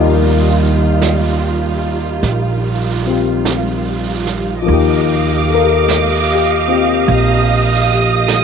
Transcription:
Already playing: upright bass D#2, string section D#3 G3 F4, grand piano F3 A#3 D#4 G4 A#4 D5 D#5 F5
1.02 brush sweep, snare, hi-hat pedal
2.23 upright bass A#1, brush sweep, snare
3.06 grand piano C4 F4 G4
3.45 brush sweep, snare, hi-hat pedal
4.27 snare
4.62 grand piano F3 A#3
4.67 upright bass D#2, grand piano D#4, string section G4 D#5 F5 D6, brush sweep
4.73 grand piano G4
5.50 grand piano A4
5.54 grand piano A#4
5.89 brush sweep, snare, hi-hat pedal
6.35 grand piano G4
6.68 grand piano C4 F4 G4
7.08 upright bass A#1, string section D#6, brush sweep
8.28 brush sweep, snare, hi-hat pedal

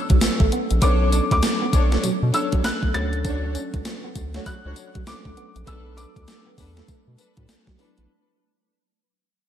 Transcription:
Already playing: tine electric piano F#3 B3 C#4 D4 A4, felt piano E6
0.10 analog synth bass B1, clean electric guitar F#3, kick, closed hi-hat
0.21 analog synth bass A1, muted clean electric guitar stroke, snare, closed hi-hat, tambourine
0.40 analog synth bass A1, clean electric guitar A3, kick
0.52 clean electric guitar B3, closed hi-hat
0.71 analog synth bass A#1, closed hi-hat
0.82 analog synth bass B1, tine electric piano F#3 B3 C#4 D4 A4, clean electric guitar B3, string section D4 A4 C#5, felt piano D6, kick, closed hi-hat, tambourine
1.01 muted clean electric guitar stroke
1.12 clean electric guitar D4, closed hi-hat, tambourine
1.31 analog synth bass D2, felt piano D6, kick, closed hi-hat
1.43 snare, closed hi-hat, tambourine
1.62 clean electric guitar B3
1.73 analog synth bass B1, string section D4 A4 C#5, muted clean electric guitar stroke, kick, closed hi-hat, tambourine
1.92 clean electric guitar A3, snare, closed hi-hat
2.03 analog synth bass B2, clean electric guitar F#3, closed hi-hat, tambourine
2.23 analog synth bass B2
2.34 tine electric piano F#3 B3 C#4 D4 A4, string section D4 A4 C#5, felt piano E6, muted clean electric guitar stroke, closed hi-hat, tambourine
2.52 analog synth bass B1, clean electric guitar F#3, kick, closed hi-hat
2.64 analog synth bass B1, felt piano F#6, muted clean electric guitar stroke, snare, closed hi-hat, tambourine
2.83 analog synth bass B1, clean electric guitar A3, kick
2.94 analog synth bass D2, tine electric piano F#3 A3 C#4 D4 A4, clean electric guitar B3, string section D4 F#4 C#5, felt piano A6, closed hi-hat
3.13 closed hi-hat
3.25 string section D4 F#4 C#5, clean electric guitar D4, kick, closed hi-hat, tambourine
3.44 muted clean electric guitar stroke
3.55 clean electric guitar C#4, closed hi-hat, tambourine
3.74 analog synth bass C#2, kick, closed hi-hat
3.85 snare, closed hi-hat, tambourine
4.04 clean electric guitar B3
4.15 analog synth bass D2, muted clean electric guitar stroke, kick, closed hi-hat, tambourine
4.34 clean electric guitar A3, string section D4 F#4 C#5, snare, closed hi-hat
4.46 analog synth bass C#2, clean electric guitar F#3, felt piano F#6, kick, closed hi-hat, tambourine
4.65 analog synth bass C#2, string section D4 F#4 C#5
4.76 muted clean electric guitar stroke, closed hi-hat, tambourine
4.95 analog synth bass B1, clean electric guitar F#3, kick, closed hi-hat
5.07 analog synth bass C#2, tine electric piano F#3 A3 C#4 D4 A4, felt piano D6, muted clean electric guitar stroke, snare, closed hi-hat, tambourine
5.25 analog synth bass C#2, clean electric guitar A3, kick
5.37 clean electric guitar B3, closed hi-hat
5.56 analog synth bass A#1, closed hi-hat
5.67 analog synth bass B1, tine electric piano F#3 A3 B3 D4 A4, clean electric guitar B3, string section D4 A4 B4, felt piano E6, kick, closed hi-hat, tambourine
5.86 muted clean electric guitar stroke
5.97 clean electric guitar D4, felt piano D6, closed hi-hat, tambourine
6.16 analog synth bass D2, kick, closed hi-hat
6.28 snare, closed hi-hat, tambourine
6.46 clean electric guitar B3
6.58 analog synth bass E2, string section D4 A4 B4, muted clean electric guitar stroke, kick, open hi-hat, tambourine
6.77 clean electric guitar A3, snare, closed hi-hat
6.88 analog synth bass B2, clean electric guitar A3, kick, closed hi-hat, tambourine
7.08 analog synth bass B2
7.18 string section D4 A4 B4, muted clean electric guitar stroke, closed hi-hat, tambourine
7.37 analog synth bass A2, clean electric guitar F#3, kick, closed hi-hat
7.49 analog synth bass B1, muted clean electric guitar stroke, snare, closed hi-hat, tambourine
7.67 analog synth bass B1, clean electric guitar F#3, kick, snare
7.78 tine electric piano F#3 A3 B3 D4 E4, clean electric guitar A3, string section D4 A4 B4, open hi-hat
7.98 analog synth bass A#1, closed hi-hat

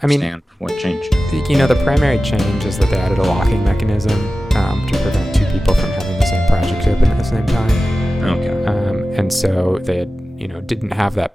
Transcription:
0.68 steel-string acoustic guitar A4
1.12 fingered electric bass F1, steel-string acoustic guitar F2 C5, kick, closed hi-hat
1.54 steel-string acoustic guitar F3 G3 C4 G4 D5, snare, closed hi-hat
1.76 steel-string acoustic guitar C4 G4, kick, closed hi-hat
1.97 fingered electric bass C2, steel-string acoustic guitar A2 C5, kick, closed hi-hat
2.39 steel-string acoustic guitar F3 G3 C4 G4 C5, snare, closed hi-hat
2.60 steel-string acoustic guitar A4
2.81 fingered electric bass A#1, steel-string acoustic guitar A#2 A#4, kick, closed hi-hat
3.24 steel-string acoustic guitar F3 A#3 D4 F4, snare, closed hi-hat
3.45 steel-string acoustic guitar D4 F4, kick, closed hi-hat
3.66 fingered electric bass F1, steel-string acoustic guitar A2, kick, closed hi-hat
4.08 steel-string acoustic guitar A#2 A#4, snare, closed hi-hat
4.51 fingered electric bass C2, steel-string acoustic guitar C3 C5, kick, closed hi-hat
4.93 steel-string acoustic guitar E3 A#3 C4 E4 D5, snare, closed hi-hat
5.14 steel-string acoustic guitar C4 E4 E5, kick, closed hi-hat
5.35 fingered electric bass G1, steel-string acoustic guitar A2 C5, kick, closed hi-hat
5.68 steel-string acoustic guitar D5
5.78 steel-string acoustic guitar G2, snare, closed hi-hat
6.00 steel-string acoustic guitar E5
6.20 steel-string acoustic guitar F2 F5, fingered electric bass F2, kick, closed hi-hat
6.63 steel-string acoustic guitar F3 A3 C4 F4, snare, closed hi-hat
6.84 steel-string acoustic guitar C4 F4, kick, closed hi-hat
7.05 fingered electric bass C2, steel-string acoustic guitar C3, kick, closed hi-hat
7.48 steel-string acoustic guitar F3 A3 C4 F4, snare, closed hi-hat
7.69 fingered electric bass F1, steel-string acoustic guitar F2 C3 F3 A3 C4 F4, kick, crash

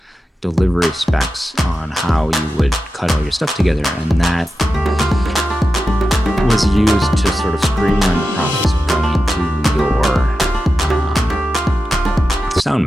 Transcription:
0.58 kick
0.83 clap
1.08 kick
1.22 clap
1.58 kick, clap
1.97 clap
2.09 kick
2.34 clap
2.59 kick
2.73 clap
3.10 kick, clap
3.48 clap
3.60 kick
3.85 clap
4.11 kick
4.24 clap
4.61 fm bass D2, kora A3, kick, clap, high conga
4.74 kora G4, low conga
4.86 high bongo, low bongo
5.00 kora F4, clap, muted conga, low conga
5.11 kora D4, kick, high conga
5.26 low bongo
5.36 kora F4, clap, muted conga
5.50 kora D4
5.62 kick
5.75 kora G4, clap, high bongo, muted conga
5.87 fm bass A1, kora D4, high conga
6.01 high bongo
6.12 kora A3, kick, clap, muted conga
6.26 kora G4, low bongo, high conga
6.37 fm bass D1, high bongo, high conga
6.51 kora F4, clap, muted conga
6.63 fm bass D2, kora D4, kick, high conga
6.76 low conga
6.87 kora F4, clap, high bongo, low bongo
7.02 kora D4, muted conga, low conga
7.13 kick, high conga
7.27 kora G4, clap, low bongo
7.38 kora D4, muted conga
7.63 kora A3, kick, clap, reverse cymbal, low conga
7.77 kora G4, muted conga, high conga
7.88 fm bass D1, high conga, low conga
8.03 kora D4, clap
8.14 kora F4, high tom
8.28 high tom
8.39 kora C4, mid tom
8.53 kora C4, mid tom
8.64 fm bass D2, kora D4, kick
8.90 kora F4, clap, high bongo
9.03 kora D4
9.15 kick
9.28 kora G4, clap, low bongo
9.40 kora D4
9.65 kora A3, kick, clap, low bongo
9.79 kora G4, high bongo
9.90 fm bass A1
10.03 kora F4, clap, high bongo, low bongo
10.15 kora D4, kick
10.40 fm bass D1, kora F4, clap, high bongo, low bongo
10.54 kora D4
10.66 fm bass D2, kick
10.80 kora G4, clap
10.90 kora D4, high bongo
11.16 kora A3, kick, clap
11.30 kora G4, low bongo
11.55 kora F4, clap
11.67 kora D4, kick
11.92 fm bass D1, kora F4, clap
12.05 kora D4, low bongo
12.17 kick
12.31 kora G4, clap
12.42 kora D4
12.56 fm bass F2

